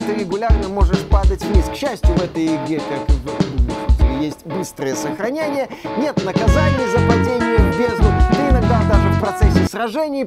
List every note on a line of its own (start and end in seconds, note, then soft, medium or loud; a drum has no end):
0.00 0.18 A#3 medium
0.00 0.18 E4 medium
0.00 0.17 G#4 medium
0.00 closed hi-hat medium
0.19 muted overdriven electric guitar stroke soft
0.19 closed hi-hat soft
0.31 muted overdriven electric guitar stroke soft
0.31 closed hi-hat medium
0.49 0.61 A#3 medium
0.49 0.62 E4 medium
0.49 0.61 G#4 medium
0.49 kick loud
0.49 snare soft
0.62 muted overdriven electric guitar stroke soft
0.62 closed hi-hat medium
0.79 muted overdriven electric guitar stroke soft
0.79 kick medium
0.79 closed hi-hat soft
0.93 muted overdriven electric guitar stroke soft
0.93 snare loud
1.11 muted overdriven electric guitar stroke soft
1.11 kick medium
1.11 snare soft
1.11 closed hi-hat soft
1.23 kick medium
1.23 snare soft
1.23 closed hi-hat medium
1.41 1.54 A#3 medium
1.41 1.53 E4 medium
1.41 1.53 G#4 medium
1.41 snare soft
1.41 closed hi-hat medium
1.54 1.71 D#4 medium
1.54 1.72 A4 medium
1.54 1.72 C#5 medium
1.54 kick loud
1.54 closed hi-hat medium
1.86 muted overdriven electric guitar stroke soft
1.86 closed hi-hat medium
2.04 2.14 D#4 soft
2.04 2.13 A4 soft
2.04 2.13 D#5 soft
2.04 kick medium
2.04 closed hi-hat soft
2.17 snare medium
2.35 muted overdriven electric guitar stroke soft
2.35 closed hi-hat soft
2.47 2.64 D#4 medium
2.47 2.65 A4 medium
2.47 2.65 D#5 medium
2.47 closed hi-hat medium
2.65 muted overdriven electric guitar stroke soft
2.65 closed hi-hat soft
2.77 3.00 D#4 medium
2.77 3.00 A4 medium
2.77 3.01 C#5 medium
2.77 closed hi-hat medium
2.96 closed hi-hat soft
3.09 muted overdriven electric guitar stroke soft
3.09 kick medium
3.09 snare soft
3.09 closed hi-hat medium
3.27 3.37 D#4 medium
3.27 3.37 A4 medium
3.27 3.36 C#5 medium
3.27 closed hi-hat soft
3.39 muted overdriven electric guitar stroke soft
3.39 snare loud
3.58 kick medium
3.58 closed hi-hat soft
3.68 3.83 D#4 medium
3.68 3.83 A4 medium
3.68 3.84 C#5 medium
3.68 snare soft
3.68 closed hi-hat medium
3.87 muted overdriven electric guitar stroke soft
3.87 kick medium
3.87 closed hi-hat medium
4.00 4.17 D#4 medium
4.00 4.18 A4 medium
4.00 4.19 C#5 loud
4.00 kick loud
4.31 muted overdriven electric guitar stroke soft
4.50 4.60 D#4 soft
4.50 4.60 A4 soft
4.50 4.59 C#5 medium
4.80 muted overdriven electric guitar stroke soft
4.93 5.10 D#4 medium
4.93 5.11 A4 medium
4.93 5.09 C#5 medium
5.10 muted overdriven electric guitar stroke soft
5.24 muted overdriven electric guitar stroke soft
5.41 5.53 D#4 soft
5.41 5.53 A4 medium
5.41 5.54 C#5 medium
5.54 muted overdriven electric guitar stroke soft
5.72 muted overdriven electric guitar stroke soft
5.85 6.02 D#4 medium
5.85 6.03 A4 medium
5.85 6.03 C#5 medium
6.17 muted overdriven electric guitar stroke soft
6.17 snare medium
6.34 6.44 D#4 soft
6.34 6.44 A4 soft
6.34 6.43 C#5 medium
6.34 snare medium
6.46 6.71 F#1 loud
6.46 6.64 A#3 loud
6.46 6.64 E4 loud
6.46 6.64 G#4 medium
6.46 6.79 C#5 loud
6.46 kick loud
6.46 crash medium
6.65 muted overdriven electric guitar stroke soft
6.65 snare soft
6.65 closed hi-hat soft
6.77 7.39 A#4 loud
6.77 muted overdriven electric guitar stroke soft
6.77 closed hi-hat medium
6.96 7.06 F#1 medium
6.96 7.06 A#3 soft
6.96 7.06 E4 medium
6.96 7.05 G#4 medium
6.96 closed hi-hat medium
7.08 7.23 F#2 loud
7.08 7.21 E4 medium
7.08 muted overdriven electric guitar stroke soft
7.08 snare loud
7.26 muted overdriven electric guitar stroke soft
7.26 closed hi-hat soft
7.39 7.82 E4 loud
7.39 8.03 A#4 loud
7.39 muted fingered electric bass stroke soft
7.39 closed hi-hat medium
7.56 7.68 F#2 medium
7.56 7.67 A#3 medium
7.56 7.68 E4 medium
7.56 7.68 G#4 medium
7.56 kick medium
7.56 closed hi-hat medium
7.69 muted overdriven electric guitar stroke soft
7.69 closed hi-hat medium
7.87 muted overdriven electric guitar stroke soft
7.87 muted fingered electric bass stroke soft
7.87 closed hi-hat soft
7.98 8.15 F#1 medium
7.98 8.17 A#3 medium
7.98 8.17 E4 loud
7.98 8.61 F#4 loud
7.98 8.17 G#4 loud
7.98 kick medium
8.03 snare soft
8.03 closed hi-hat medium
8.18 muted overdriven electric guitar stroke medium
8.18 kick medium
8.18 closed hi-hat medium
8.29 8.48 A#3 medium
8.29 8.48 E4 medium
8.29 8.47 G#4 medium
8.29 snare loud
8.48 8.59 A#1 medium
8.48 muted overdriven electric guitar stroke medium
8.48 kick medium
8.48 closed hi-hat soft
8.61 8.80 E1 medium
8.61 8.75 A#3 medium
8.61 8.91 E4 medium
8.61 8.76 E4 medium
8.61 8.76 G#4 medium
8.61 snare soft
8.61 open hi-hat medium
8.80 8.90 F1 loud
8.80 muted overdriven electric guitar stroke soft
8.80 closed hi-hat medium
8.91 9.16 F#1 loud
8.91 9.09 A#3 medium
8.91 9.10 E4 loud
8.91 9.21 E4 loud
8.91 9.10 G#4 loud
8.91 kick loud
8.91 closed hi-hat medium
9.12 snare soft
9.12 closed hi-hat soft
9.22 9.55 F#4 medium
9.22 muted overdriven electric guitar stroke soft
9.22 closed hi-hat medium
9.41 9.52 F#1 medium
9.41 9.52 A#3 medium
9.41 9.51 E4 medium
9.41 9.51 G#4 medium
9.41 kick loud
9.41 closed hi-hat medium
9.53 9.67 F#2 loud
9.53 9.67 A#3 medium
9.53 9.67 E4 medium
9.53 9.67 E4 loud
9.53 9.67 G#4 medium
9.53 snare loud